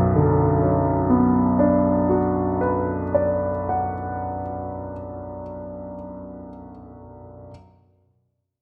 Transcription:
0.00 2.17 B1 medium
0.00 2.59 F#2 medium
0.00 3.02 B2 medium
0.16 3.48 D3 soft
0.61 3.94 F#3 soft
1.09 4.42 B3 soft
1.59 4.92 D4 soft
2.09 5.42 F#4 soft
2.61 5.94 B4 soft
3.14 6.47 D5 soft
3.69 6.69 F#5 soft

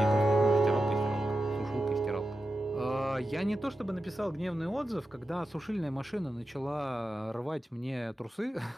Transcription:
0.00 6.62 C#2 medium
0.00 7.08 G#2 medium
0.00 6.13 C#3 medium
0.00 1.89 C#4 medium
0.00 1.33 D#4 medium
0.00 0.69 F#4 loud

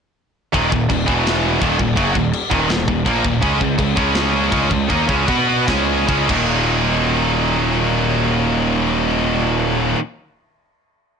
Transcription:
0.53 0.71 D#1 medium
0.53 0.69 D#2 medium
0.53 0.70 A#2 medium
0.53 0.71 D#3 loud
0.53 kick medium
0.53 crash soft
0.70 0.88 D#1 medium
0.70 0.85 D#2 medium
0.70 0.85 A#2 medium
0.70 kick medium
0.89 1.06 D#1 medium
0.89 1.04 D#2 medium
0.89 1.04 A#2 medium
0.89 kick medium
0.89 crash medium
1.06 1.58 E1 medium
1.06 1.60 E2 medium
1.06 1.60 B2 medium
1.06 1.61 E3 loud
1.06 kick loud
1.27 snare loud
1.27 crash medium
1.61 1.78 D#1 medium
1.61 1.78 D#2 medium
1.61 1.78 A#2 medium
1.61 1.79 D#3 medium
1.61 kick loud
1.61 crash medium
1.79 1.96 D#1 medium
1.79 1.93 D#2 medium
1.79 1.94 A#2 medium
1.79 kick loud
1.96 2.14 F#1 medium
1.96 2.14 F#2 loud
1.96 2.14 C#3 loud
1.96 2.14 F#3 loud
1.96 kick medium
1.96 crash medium
2.14 2.32 D#1 medium
2.14 2.29 D#2 medium
2.14 2.30 A#2 medium
2.14 kick medium
2.33 crash medium
2.51 2.68 D#1 loud
2.51 2.68 D#2 loud
2.51 2.69 A#2 medium
2.51 2.69 D#3 loud
2.51 kick loud
2.69 2.86 D#1 medium
2.69 2.84 D#2 medium
2.69 2.84 A#2 medium
2.69 snare loud
2.69 crash medium
2.88 3.04 D#1 medium
2.88 3.02 D#2 medium
2.88 3.03 A#2 medium
2.88 kick medium
3.06 3.23 A#1 loud
3.06 3.23 A#2 medium
3.06 3.24 F3 medium
3.06 3.24 A#3 loud
3.06 kick loud
3.06 crash medium
3.24 3.41 D#1 medium
3.24 3.38 D#2 medium
3.24 3.39 A#2 medium
3.24 kick loud
3.42 3.59 C#2 loud
3.42 3.59 C#3 loud
3.42 3.59 G#3 loud
3.42 3.60 C#4 loud
3.42 kick medium
3.42 crash medium
3.60 3.78 C#2 medium
3.60 3.74 C#3 medium
3.60 3.75 G#3 medium
3.60 kick medium
3.77 3.95 C#2 medium
3.77 3.92 C#3 medium
3.77 3.93 G#3 medium
3.77 kick medium
3.77 crash medium
3.95 4.48 C#2 medium
3.95 4.49 C#3 medium
3.95 4.50 G#3 loud
3.95 4.50 C#4 medium
3.95 kick loud
4.15 snare loud
4.15 crash medium
4.51 4.69 C#2 medium
4.51 4.69 C#3 loud
4.51 4.69 G#3 loud
4.51 4.70 C#4 loud
4.51 kick loud
4.51 crash medium
4.70 4.88 C#2 medium
4.70 4.85 C#3 medium
4.70 4.85 G#3 medium
4.70 kick loud
4.88 5.07 D#2 loud
4.88 5.06 D#3 loud
4.88 5.07 A#3 loud
4.88 5.07 D#4 loud
4.88 kick medium
4.88 crash soft
5.07 5.27 C#2 medium
5.07 5.26 C#3 medium
5.07 5.26 G#3 loud
5.07 5.26 C#4 loud
5.07 kick loud
5.26 5.65 B2 loud
5.26 5.66 B3 medium
5.26 5.66 F#4 medium
5.26 5.66 B4 loud
5.26 kick loud
5.26 crash medium
5.66 6.05 C#2 medium
5.66 6.05 C#3 medium
5.66 6.05 G#3 loud
5.66 6.06 C#4 loud
5.66 kick loud
5.66 snare loud
5.66 crash medium
6.06 6.27 C#2 loud
6.06 6.27 C#3 medium
6.06 6.28 G#3 medium
6.06 6.28 C#4 loud
6.06 kick loud
6.06 crash medium
6.27 9.93 D#1 loud
6.27 9.95 D#2 medium
6.27 9.96 A#2 loud
6.27 9.97 D#3 loud
6.27 9.98 F#3 loud
6.27 9.98 A#3 loud
6.27 kick loud
6.27 crash loud
6.31 9.99 D#4 loud

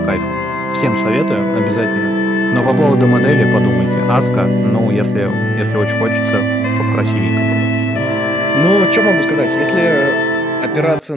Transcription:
0.00 0.11 D5 medium
0.08 1.19 C3 medium
0.08 1.36 C5 medium
0.51 1.74 G3 medium
0.51 1.73 E4 medium
1.33 2.45 C3 medium
1.33 1.74 B4 medium
1.75 2.59 G3 soft
1.75 2.60 E4 medium
1.75 2.61 A4 medium
2.59 3.73 B2 medium
2.59 3.03 G3 medium
2.59 3.04 D4 medium
2.59 3.04 G4 medium
3.03 4.29 G3 medium
3.03 4.29 D4 medium
3.03 3.87 A4 medium
3.87 5.07 B2 medium
3.87 4.30 B4 medium
4.32 5.23 G3 medium
4.32 5.23 D4 medium
5.25 6.47 A2 medium
5.25 5.69 A4 medium
5.72 7.05 A3 medium
5.72 7.05 C4 medium
5.72 6.65 D5 loud
6.63 7.79 A2 medium
6.63 7.05 C5 medium
7.06 7.93 A3 medium
7.06 7.94 C4 medium
7.06 7.97 E5 loud
7.95 9.15 C3 medium
7.95 8.40 A3 medium
7.95 8.40 E4 medium
7.95 9.33 D5 loud
8.41 9.74 A3 medium
8.41 9.76 E4 medium
9.31 10.53 C3 medium
9.31 10.69 A4 loud
9.77 10.68 A3 medium
9.77 10.69 E4 medium
10.69 10.99 D3 medium
10.69 10.99 G4 medium

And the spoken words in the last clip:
кайфу. Всем советую обязательно. Но по поводу модели подумайте. Аска, ну, если, если очень хочется, чтобы красивенько было. Ну, что могу сказать? Если опираться